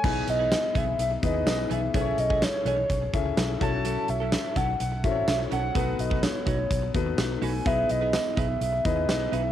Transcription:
<<
  \new Staff \with { instrumentName = "Soft synth lead" } { \time 4/4 \key e \major \tempo 4 = 126 gis''8 dis''4 e''8 e''8 dis''4 e''8 | e''8 dis''8 cis''8 cis''4 r4 a''8~ | a''8 e''4 fis''8 fis''8 e''8 e''8 fis''8~ | fis''8 dis''8 cis''8 cis''4 r4 gis''8 |
e''8 dis''4 e''8 e''8 dis''4 e''8 | }
  \new Staff \with { instrumentName = "Grand piano" } { \time 4/4 \key e \major << { cis''8 r2. r8 | r1 | r1 | r1 |
r1 | } \\ { <b dis' e' gis' b'>4. r4 <b dis' e' gis' b'>4 r8 | <cis' e' gis' a' b' cis''>4. r4 <cis' e' gis' a' e''>4 <cis' e' fis' a' cis''>8~ | <cis' e' fis' a' cis''>4 r4. <cis' e' fis' a' c'' cis''>4 r8 | <b dis' fis' a' b'>4. r4 <b dis' fis' a' b'>4 r8 |
<b dis' e' gis' b'>4. r4 <b dis' e' gis' b'>4 r8 | } >> }
  \new Staff \with { instrumentName = "Clean electric guitar" } { \time 4/4 \key e \major <e b dis' gis'>8 r16 <e b dis' gis'>16 r8 <e b dis' gis'>8 r4. <e b dis' gis'>8 | <e a cis' gis'>8 r16 <e a cis' gis'>16 r8 <e a cis' gis'>8 r4. <fis cis' e' a'>8 | <fis cis' e' a'>8 r16 <fis cis' e' a'>16 r8 <fis cis' e' a'>8 r4. <fis cis' e' a'>8 | <a dis' fis' b'>8 r16 <a dis' fis' b'>16 r8 <a dis' fis' b'>8 r4. <a dis' fis' b'>8 |
<b dis' gis' b'>8 r16 <b dis' gis' b'>16 r8 <b dis' gis' b'>8 r4. <b dis' gis' b'>8 | }
  \new Staff \with { instrumentName = "Fingered electric bass" } { \clef bass \time 4/4 \key e \major b,,8 b,,8. r16 b,,8 b,,8 dis,8 b,,8 b,,8 | b,,8 b,,8. r16 b,,8 b,,8 cis,8 b,,8 b,,8~ | b,,8 b,,8. r16 b,,8 b,,8 a,,8 b,,8 b,,8 | b,,8 b,,8. r16 b,,8 b,,8 dis,8 b,,8 b,,8 |
b,,8 b,,8. r16 b,,8 b,,8 dis,8 b,,8 b,,8 | }
  \new DrumStaff \with { instrumentName = "Drums" } \drummode { \time 4/4 <cymc bd>8 hh8 <hh sn tamb>8 <hh bd>8 hh8 <hh bd>8 <hh sn tamb>8 hh8 | <hh bd>8 hh16 bd16 <hh sn tamb>8 hh8 <hh bd>8 <hh bd>8 <hh sn tamb>8 <hh bd>8 | hh8 hh8 <hh sn tamb>8 <hh bd>8 hh8 <hh bd>8 <hh sn tamb>8 hh8 | <hh bd>8 hh16 bd16 <hh sn tamb>8 <hh bd>8 <hh bd>8 <hh bd>8 <hh sn tamb>8 hho8 |
<hh bd>8 hh8 <hh sn tamb>8 <hh bd>8 hh8 <hh bd>8 <hh sn tamb>8 hh8 | }
>>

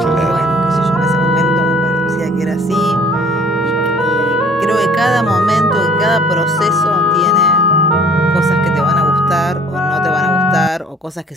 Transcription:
<<
  \new Staff \with { instrumentName = "Cor anglais" } { \time 3/4 \key fis \mixolydian \tempo 4 = 68 e'4 b'4. r8 | gis'8 ais'4 b'8 cis''4 | dis''8 b'4 gis'4. | ais'4 gis'8 r8 fis'4 | }
  \new Staff \with { instrumentName = "Harp" } { \clef bass \time 3/4 \key fis \mixolydian <dis, cis'>16 cis16 fis16 gis16 cis'16 e'16 cis'16 e'16 cis'16 gis16 fis16 cis16 | e,16 b,16 e16 gis16 ais16 dis'16 e'16 dis'16 ais16 gis16 e16 b,16 | gis,16 dis16 eis16 gis16 b16 dis'16 eis'16 dis'16 b16 gis16 eis16 dis16 | fis,16 cis16 fis16 gis16 cis'16 fis'16 cis'16 fis'16 cis'16 gis16 fis16 cis16 | }
>>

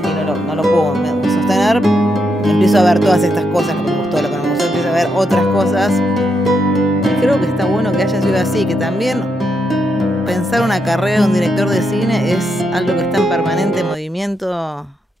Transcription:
\new Staff \with { instrumentName = "Nylon-string guitar" } { \time 3/4 \key c \minor \tempo 4 = 104 << { g'8 c'8 b'8 b8 d'8 b8 | aes'8 c'8 ees'8 c'8 aes'8 ees'8 | g'8 f'8 g'8 d'16 f'16 g'8 g'8 | b'8 b8 d'8 b8 b'8 d'8 |
<g c' ees' g'>8 c'8 ees'8 c'8 g'8 ees'8 | r8 c'4 ees'4 c'8 | r8 c'4 ees'4 c'8 | r8 f'4 aes'4. | } \\ { g,4 g,4 g4 | aes,4 aes4 ees4 | f4 c'4 c4 | g,4 g4 d4 |
c4 g4 g,4 | c4 g4 g,4 | c4 aes4 c4 | f4 c'4 ees8 f8 | } >> }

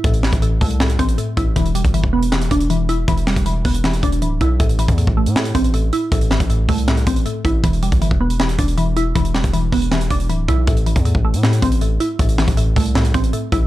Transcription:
<<
  \new Staff \with { instrumentName = "Synth pluck" } { \clef bass \time 4/4 \key a \minor \tempo 4 = 158 <a, c' e'>8 e8 a,8 a8 a,8 c'8 a,8 e'8 | e8 g8 e8 b8 e8 d'8 e8 e'8 | e8 g8 e8 b8 e8 d'8 e8 e'8 | a,8 e8 a,8 a8 a,8 c'8 a,8 e'8 |
a,8 e8 a,8 a8 a,8 c'8 a,8 e'8 | e8 g8 e8 b8 e8 d'8 e8 e'8 | e8 g8 e8 b8 e8 d'8 e8 e'8 | a,8 e8 a,8 a8 a,8 c'8 a,8 e'8 |
a,8 e8 a,8 a8 a,8 c'8 a,8 e'8 | }
  \new Staff \with { instrumentName = "808-style bass" } { \clef bass \time 4/4 \key a \minor a,,8. a,,8. c,4 a,,8 r8 a,,8 | e,,8. g,,8 e,,4~ e,,16 e,,4. | e,,8. e,,8. e,,4 e,,8 d,,8 b,,8 | a,,8. e,8 a,,8 a,8. a,,4 r8 |
a,,8. a,,8. c,4 a,,8 r8 a,,8 | e,,8. g,,8 e,,4~ e,,16 e,,4. | e,,8. e,,8. e,,4 e,,8 d,,8 b,,8 | a,,8. e,8 a,,8 a,8. a,,4 r8 |
a,,8. a,,8. c,4 a,,8 r8 a,,8 | }
  \new DrumStaff \with { instrumentName = "Drums" } \drummode { \time 4/4 <hh bd>16 hh16 <hc sn>16 <hh bd>16 hh8 <hho bd>16 hh16 <hc sn>16 hh16 <hh bd>16 hh16 hh8 <hh bd>8 | <hh bd>16 hh16 hh16 <hh bd>16 hh16 bd8 hh16 <hc sn>16 hh16 <hh bd>16 hh16 hh8 hh8 | <hh bd>16 hh16 <hc sn>16 <hh bd>16 hh8 <hho bd>16 hh16 <hc sn>16 hh16 <hh bd>16 hh16 hh8 <hh bd>8 | <hh bd>16 hh16 hh16 <hh bd>16 hh16 bd8 hh16 <hc sn>16 hh16 <hh bd>16 hh16 hh8 hh8 |
<hh bd>16 hh16 <hc sn>16 <hh bd>16 hh8 <hho bd>16 hh16 <hc sn>16 hh16 <hh bd>16 hh16 hh8 <hh bd>8 | <hh bd>16 hh16 hh16 <hh bd>16 hh16 bd8 hh16 <hc sn>16 hh16 <hh bd>16 hh16 hh8 hh8 | <hh bd>16 hh16 <hc sn>16 <hh bd>16 hh8 <hho bd>16 hh16 <hc sn>16 hh16 <hh bd>16 hh16 hh8 <hh bd>8 | <hh bd>16 hh16 hh16 <hh bd>16 hh16 bd8 hh16 <hc sn>16 hh16 <hh bd>16 hh16 hh8 hh8 |
<hh bd>16 hh16 <hc sn>16 <hh bd>16 hh8 <hho bd>16 hh16 <hc sn>16 hh16 <hh bd>16 hh16 hh8 <hh bd>8 | }
>>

